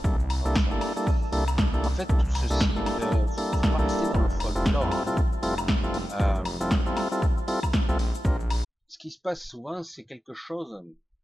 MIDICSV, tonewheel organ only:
0, 0, Header, 1, 2, 480
1, 0, Start_track
1, 0, Tempo, 512821
1, 40, Time_signature, 4, 2, 24, 8
1, 8095, End_track
2, 0, Start_track
2, 0, Title_t, "Tonewheel organ"
2, 0, Program_c, 0, 16
2, 37, Note_on_c, 0, 55, 81
2, 39, Note_on_c, 0, 58, 74
2, 40, Note_on_c, 0, 62, 71
2, 42, Note_on_c, 0, 64, 73
2, 43, Note_on_c, 0, 69, 89
2, 151, Note_off_c, 0, 55, 0
2, 151, Note_off_c, 0, 58, 0
2, 152, Note_off_c, 0, 62, 0
2, 153, Note_off_c, 0, 64, 0
2, 153, Note_off_c, 0, 69, 0
2, 420, Note_on_c, 0, 55, 85
2, 421, Note_on_c, 0, 58, 75
2, 423, Note_on_c, 0, 62, 79
2, 424, Note_on_c, 0, 64, 77
2, 425, Note_on_c, 0, 69, 93
2, 555, Note_off_c, 0, 55, 0
2, 556, Note_off_c, 0, 58, 0
2, 556, Note_off_c, 0, 62, 0
2, 557, Note_off_c, 0, 64, 0
2, 558, Note_off_c, 0, 69, 0
2, 660, Note_on_c, 0, 55, 80
2, 661, Note_on_c, 0, 58, 72
2, 663, Note_on_c, 0, 62, 74
2, 664, Note_on_c, 0, 64, 73
2, 666, Note_on_c, 0, 69, 89
2, 867, Note_off_c, 0, 55, 0
2, 868, Note_off_c, 0, 58, 0
2, 868, Note_off_c, 0, 62, 0
2, 869, Note_off_c, 0, 64, 0
2, 870, Note_off_c, 0, 69, 0
2, 900, Note_on_c, 0, 55, 89
2, 901, Note_on_c, 0, 58, 79
2, 903, Note_on_c, 0, 62, 82
2, 904, Note_on_c, 0, 64, 82
2, 906, Note_on_c, 0, 69, 98
2, 1035, Note_off_c, 0, 55, 0
2, 1036, Note_off_c, 0, 58, 0
2, 1037, Note_off_c, 0, 62, 0
2, 1037, Note_off_c, 0, 64, 0
2, 1038, Note_off_c, 0, 69, 0
2, 1237, Note_on_c, 0, 55, 97
2, 1239, Note_on_c, 0, 58, 85
2, 1240, Note_on_c, 0, 62, 90
2, 1242, Note_on_c, 0, 64, 90
2, 1243, Note_on_c, 0, 69, 105
2, 1350, Note_off_c, 0, 55, 0
2, 1351, Note_off_c, 0, 58, 0
2, 1352, Note_off_c, 0, 62, 0
2, 1353, Note_off_c, 0, 64, 0
2, 1353, Note_off_c, 0, 69, 0
2, 1620, Note_on_c, 0, 55, 81
2, 1621, Note_on_c, 0, 58, 73
2, 1623, Note_on_c, 0, 62, 72
2, 1624, Note_on_c, 0, 64, 74
2, 1626, Note_on_c, 0, 69, 90
2, 1755, Note_off_c, 0, 55, 0
2, 1756, Note_off_c, 0, 58, 0
2, 1757, Note_off_c, 0, 62, 0
2, 1757, Note_off_c, 0, 64, 0
2, 1758, Note_off_c, 0, 69, 0
2, 1957, Note_on_c, 0, 55, 80
2, 1959, Note_on_c, 0, 58, 73
2, 1960, Note_on_c, 0, 62, 75
2, 1962, Note_on_c, 0, 64, 74
2, 1963, Note_on_c, 0, 69, 88
2, 2070, Note_off_c, 0, 55, 0
2, 2071, Note_off_c, 0, 58, 0
2, 2072, Note_off_c, 0, 62, 0
2, 2073, Note_off_c, 0, 64, 0
2, 2073, Note_off_c, 0, 69, 0
2, 2340, Note_on_c, 0, 55, 85
2, 2341, Note_on_c, 0, 58, 78
2, 2343, Note_on_c, 0, 62, 77
2, 2344, Note_on_c, 0, 64, 77
2, 2346, Note_on_c, 0, 69, 92
2, 2475, Note_off_c, 0, 55, 0
2, 2476, Note_off_c, 0, 58, 0
2, 2476, Note_off_c, 0, 62, 0
2, 2477, Note_off_c, 0, 64, 0
2, 2478, Note_off_c, 0, 69, 0
2, 2580, Note_on_c, 0, 55, 80
2, 2581, Note_on_c, 0, 58, 73
2, 2583, Note_on_c, 0, 62, 72
2, 2584, Note_on_c, 0, 64, 73
2, 2586, Note_on_c, 0, 69, 87
2, 2787, Note_off_c, 0, 55, 0
2, 2788, Note_off_c, 0, 58, 0
2, 2788, Note_off_c, 0, 62, 0
2, 2789, Note_off_c, 0, 64, 0
2, 2790, Note_off_c, 0, 69, 0
2, 2820, Note_on_c, 0, 55, 88
2, 2821, Note_on_c, 0, 58, 80
2, 2823, Note_on_c, 0, 62, 83
2, 2824, Note_on_c, 0, 64, 80
2, 2825, Note_on_c, 0, 69, 97
2, 2955, Note_off_c, 0, 55, 0
2, 2956, Note_off_c, 0, 58, 0
2, 2956, Note_off_c, 0, 62, 0
2, 2957, Note_off_c, 0, 64, 0
2, 2958, Note_off_c, 0, 69, 0
2, 3157, Note_on_c, 0, 55, 81
2, 3159, Note_on_c, 0, 58, 74
2, 3160, Note_on_c, 0, 62, 74
2, 3161, Note_on_c, 0, 64, 71
2, 3163, Note_on_c, 0, 69, 85
2, 3507, Note_off_c, 0, 55, 0
2, 3508, Note_off_c, 0, 58, 0
2, 3508, Note_off_c, 0, 62, 0
2, 3509, Note_off_c, 0, 64, 0
2, 3510, Note_off_c, 0, 69, 0
2, 3540, Note_on_c, 0, 55, 99
2, 3541, Note_on_c, 0, 58, 89
2, 3543, Note_on_c, 0, 62, 88
2, 3544, Note_on_c, 0, 64, 88
2, 3546, Note_on_c, 0, 69, 105
2, 3855, Note_off_c, 0, 55, 0
2, 3856, Note_off_c, 0, 58, 0
2, 3857, Note_off_c, 0, 62, 0
2, 3857, Note_off_c, 0, 64, 0
2, 3858, Note_off_c, 0, 69, 0
2, 3877, Note_on_c, 0, 55, 79
2, 3879, Note_on_c, 0, 60, 74
2, 3880, Note_on_c, 0, 64, 72
2, 3881, Note_on_c, 0, 65, 74
2, 3883, Note_on_c, 0, 69, 89
2, 3990, Note_off_c, 0, 55, 0
2, 3991, Note_off_c, 0, 60, 0
2, 3992, Note_off_c, 0, 64, 0
2, 3993, Note_off_c, 0, 65, 0
2, 3993, Note_off_c, 0, 69, 0
2, 4259, Note_on_c, 0, 55, 85
2, 4261, Note_on_c, 0, 60, 78
2, 4262, Note_on_c, 0, 64, 75
2, 4264, Note_on_c, 0, 65, 78
2, 4265, Note_on_c, 0, 69, 89
2, 4395, Note_off_c, 0, 55, 0
2, 4396, Note_off_c, 0, 60, 0
2, 4396, Note_off_c, 0, 64, 0
2, 4397, Note_off_c, 0, 65, 0
2, 4398, Note_off_c, 0, 69, 0
2, 4499, Note_on_c, 0, 55, 80
2, 4501, Note_on_c, 0, 60, 73
2, 4502, Note_on_c, 0, 64, 74
2, 4504, Note_on_c, 0, 65, 75
2, 4505, Note_on_c, 0, 69, 88
2, 4707, Note_off_c, 0, 55, 0
2, 4708, Note_off_c, 0, 60, 0
2, 4708, Note_off_c, 0, 64, 0
2, 4709, Note_off_c, 0, 65, 0
2, 4710, Note_off_c, 0, 69, 0
2, 4739, Note_on_c, 0, 55, 89
2, 4741, Note_on_c, 0, 60, 82
2, 4742, Note_on_c, 0, 64, 80
2, 4743, Note_on_c, 0, 65, 81
2, 4745, Note_on_c, 0, 69, 98
2, 4875, Note_off_c, 0, 55, 0
2, 4876, Note_off_c, 0, 60, 0
2, 4876, Note_off_c, 0, 64, 0
2, 4877, Note_off_c, 0, 65, 0
2, 4878, Note_off_c, 0, 69, 0
2, 5077, Note_on_c, 0, 55, 92
2, 5078, Note_on_c, 0, 60, 86
2, 5080, Note_on_c, 0, 64, 88
2, 5081, Note_on_c, 0, 65, 85
2, 5082, Note_on_c, 0, 69, 106
2, 5190, Note_off_c, 0, 55, 0
2, 5191, Note_off_c, 0, 60, 0
2, 5192, Note_off_c, 0, 64, 0
2, 5192, Note_off_c, 0, 65, 0
2, 5193, Note_off_c, 0, 69, 0
2, 5460, Note_on_c, 0, 55, 78
2, 5461, Note_on_c, 0, 60, 71
2, 5462, Note_on_c, 0, 64, 73
2, 5464, Note_on_c, 0, 65, 71
2, 5465, Note_on_c, 0, 69, 88
2, 5595, Note_off_c, 0, 55, 0
2, 5596, Note_off_c, 0, 60, 0
2, 5596, Note_off_c, 0, 64, 0
2, 5597, Note_off_c, 0, 65, 0
2, 5598, Note_off_c, 0, 69, 0
2, 5797, Note_on_c, 0, 55, 80
2, 5799, Note_on_c, 0, 60, 74
2, 5800, Note_on_c, 0, 64, 75
2, 5802, Note_on_c, 0, 65, 73
2, 5803, Note_on_c, 0, 69, 86
2, 5910, Note_off_c, 0, 55, 0
2, 5911, Note_off_c, 0, 60, 0
2, 5912, Note_off_c, 0, 64, 0
2, 5913, Note_off_c, 0, 65, 0
2, 5913, Note_off_c, 0, 69, 0
2, 6180, Note_on_c, 0, 55, 84
2, 6181, Note_on_c, 0, 60, 78
2, 6183, Note_on_c, 0, 64, 78
2, 6184, Note_on_c, 0, 65, 75
2, 6185, Note_on_c, 0, 69, 93
2, 6315, Note_off_c, 0, 55, 0
2, 6316, Note_off_c, 0, 60, 0
2, 6316, Note_off_c, 0, 64, 0
2, 6317, Note_off_c, 0, 65, 0
2, 6318, Note_off_c, 0, 69, 0
2, 6420, Note_on_c, 0, 55, 82
2, 6421, Note_on_c, 0, 60, 74
2, 6422, Note_on_c, 0, 64, 72
2, 6424, Note_on_c, 0, 65, 74
2, 6426, Note_on_c, 0, 69, 88
2, 6627, Note_off_c, 0, 55, 0
2, 6628, Note_off_c, 0, 60, 0
2, 6628, Note_off_c, 0, 64, 0
2, 6629, Note_off_c, 0, 65, 0
2, 6630, Note_off_c, 0, 69, 0
2, 6660, Note_on_c, 0, 55, 92
2, 6661, Note_on_c, 0, 60, 83
2, 6663, Note_on_c, 0, 64, 82
2, 6664, Note_on_c, 0, 65, 81
2, 6666, Note_on_c, 0, 69, 100
2, 6795, Note_off_c, 0, 55, 0
2, 6796, Note_off_c, 0, 60, 0
2, 6796, Note_off_c, 0, 64, 0
2, 6797, Note_off_c, 0, 65, 0
2, 6798, Note_off_c, 0, 69, 0
2, 6997, Note_on_c, 0, 55, 95
2, 6999, Note_on_c, 0, 60, 88
2, 7000, Note_on_c, 0, 64, 86
2, 7002, Note_on_c, 0, 65, 85
2, 7003, Note_on_c, 0, 69, 103
2, 7110, Note_off_c, 0, 55, 0
2, 7111, Note_off_c, 0, 60, 0
2, 7112, Note_off_c, 0, 64, 0
2, 7113, Note_off_c, 0, 65, 0
2, 7113, Note_off_c, 0, 69, 0
2, 7380, Note_on_c, 0, 55, 77
2, 7381, Note_on_c, 0, 60, 72
2, 7383, Note_on_c, 0, 64, 74
2, 7384, Note_on_c, 0, 65, 74
2, 7386, Note_on_c, 0, 69, 88
2, 7467, Note_off_c, 0, 55, 0
2, 7468, Note_off_c, 0, 60, 0
2, 7468, Note_off_c, 0, 64, 0
2, 7469, Note_off_c, 0, 65, 0
2, 7470, Note_off_c, 0, 69, 0
2, 7717, Note_on_c, 0, 55, 80
2, 7719, Note_on_c, 0, 60, 73
2, 7720, Note_on_c, 0, 62, 73
2, 7722, Note_on_c, 0, 65, 73
2, 7723, Note_on_c, 0, 70, 89
2, 7830, Note_off_c, 0, 55, 0
2, 7831, Note_off_c, 0, 60, 0
2, 7832, Note_off_c, 0, 62, 0
2, 7833, Note_off_c, 0, 65, 0
2, 7833, Note_off_c, 0, 70, 0
2, 8095, End_track
0, 0, End_of_file